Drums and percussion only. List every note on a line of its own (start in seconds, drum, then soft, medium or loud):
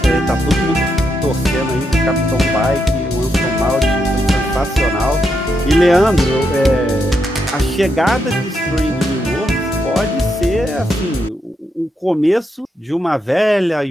0.04 kick loud
0.04 closed hi-hat medium
0.27 closed hi-hat medium
0.40 closed hi-hat medium
0.51 kick loud
0.51 snare loud
0.75 closed hi-hat medium
0.87 closed hi-hat medium
0.98 kick loud
0.98 closed hi-hat medium
1.22 closed hi-hat medium
1.34 closed hi-hat medium
1.45 kick loud
1.45 snare loud
1.69 closed hi-hat medium
1.81 closed hi-hat medium
1.93 kick loud
1.93 closed hi-hat medium
2.16 closed hi-hat medium
2.28 closed hi-hat medium
2.40 kick loud
2.40 snare loud
2.64 closed hi-hat medium
2.76 closed hi-hat medium
2.87 kick loud
2.87 closed hi-hat medium
3.11 closed hi-hat medium
3.23 closed hi-hat medium
3.34 kick loud
3.34 snare loud
3.58 closed hi-hat medium
3.70 closed hi-hat medium
3.82 kick loud
3.82 closed hi-hat medium
4.05 closed hi-hat medium
4.17 closed hi-hat medium
4.29 kick loud
4.29 snare loud
4.53 closed hi-hat medium
4.65 closed hi-hat medium
4.76 kick loud
4.76 closed hi-hat medium
5.00 closed hi-hat medium
5.12 closed hi-hat medium
5.23 kick loud
5.23 snare loud
5.47 closed hi-hat medium
5.59 closed hi-hat medium
5.71 kick loud
5.71 closed hi-hat medium
5.94 closed hi-hat medium
6.06 closed hi-hat medium
6.18 kick loud
6.18 snare loud
6.42 closed hi-hat medium
6.54 closed hi-hat medium
6.65 kick loud
6.65 closed hi-hat medium
6.89 closed hi-hat medium
7.01 closed hi-hat medium
7.13 kick loud
7.13 clap medium
7.24 clap medium
7.36 clap loud
7.48 clap loud
7.60 kick loud
7.60 closed hi-hat medium
7.83 closed hi-hat medium
8.07 snare loud
8.07 closed hi-hat medium
8.31 closed hi-hat medium
8.54 closed hi-hat medium
8.78 kick medium
8.78 closed hi-hat medium
9.01 snare loud
9.01 closed hi-hat medium
9.25 closed hi-hat medium
9.49 kick loud
9.49 closed hi-hat medium
9.72 closed hi-hat medium
9.96 snare loud
9.96 closed hi-hat medium
10.20 kick medium
10.20 closed hi-hat medium
10.43 kick medium
10.43 closed hi-hat medium
10.67 closed hi-hat medium
10.90 snare loud
10.90 closed hi-hat medium
11.14 closed hi-hat medium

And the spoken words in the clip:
É, tá todo mundo torcendo aí o Capitão Pike, o Anson Malt foi sensacional. E Leandro, é, a chegada de Strange New Worlds pode ser assim o, começo de uma velha e